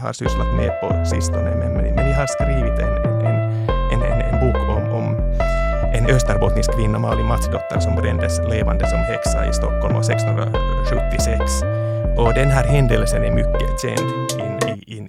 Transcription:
0.26 A1 C5
0.58 E2 D5
0.69 E5
0.90 E2 E5
1.11 C5
1.33 D5
1.76 A1
1.97 A1 E5
2.29 D5
2.40 A1 E5
2.61 D5
2.83 D5
3.04 A2
3.26 E5
3.69 F1 C5
4.01 D5
4.11 E5
4.33 C2 E5
4.55 C5
4.76 A2 D5
5.19 F1
5.40 F1 E5
5.61 A1
5.72 F1 D5
5.83 E1 E5
6.05 D5
6.26 D5
6.47 F1
6.69 C5
7.12 A1 C5
7.44 E2 D5
7.55 E5
7.76 E2 E5
7.97 C5
8.19 D5
8.62 A1
8.83 A1 E5
9.15 D5
9.26 A1 E5
9.47 D5
9.69 D5
9.90 A2
10.12 E5
10.54 F1 C5
10.86 D5
10.97 E5
11.19 C2 E5
11.40 C5
11.62 A2 D5
12.04 F1
12.26 F1 E5
12.47 A1
12.58 F1 D5
12.69 E1 E5
12.91 D5
13.12 D5
13.33 F1
13.54 C5
13.95 B2 C3 E4 C5, closed hi-hat
14.00 A4
14.29 D5, closed hi-hat
14.40 E5
14.59 C3 B3 E4 E5, cross-stick, closed hi-hat
14.64 A4

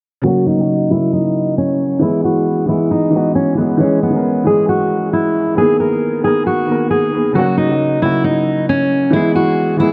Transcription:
0.22 C#3 F#3 A#3 F#4
0.27 F#4
0.46 D#4
0.55 C#3 F#3 A#3
0.61 F#4
0.88 C#3 F#3 A#3 E4
0.94 F#4
1.13 D#4
1.58 C#4
1.99 E3 G#3 B3 E4
2.05 G#4
2.24 F#4
2.66 E3 G#3 B3 E4
2.72 G#4
2.91 D#4
3.10 E3 G#3 B3
3.16 F#4
3.35 C#4
3.55 E3 G#3 B3
3.61 G#4
3.77 E3 G#3 C#4
3.83 G#4
4.03 B3
4.11 E3 G#3 C#4
4.16 A#4
4.44 E3 G#3 C#4 G#4
4.50 G#4
4.69 F#4
5.13 E4
5.55 D#3 A#3 B3 G#4
5.60 G#4
5.80 A#4
6.21 D#3 A#3 B3 G#4
6.27 A#4
6.47 F#4
6.66 D#3 A#3 B3
6.71 A#4
6.91 G#4
7.11 D#3 A#3 B3
7.16 G#4
7.33 C#3 F#3 A#3 F#4
7.39 F#4
7.57 D#4
7.66 C#3 F#3 A#3
7.72 F#4
7.99 C#3 F#3 A#3 E4
8.05 F#4
8.24 D#4
8.69 C#4
9.11 E3 G#3 B3 E4
9.16 G#4
9.35 F#4
9.77 E3 G#3 B3 E4
9.83 G#4

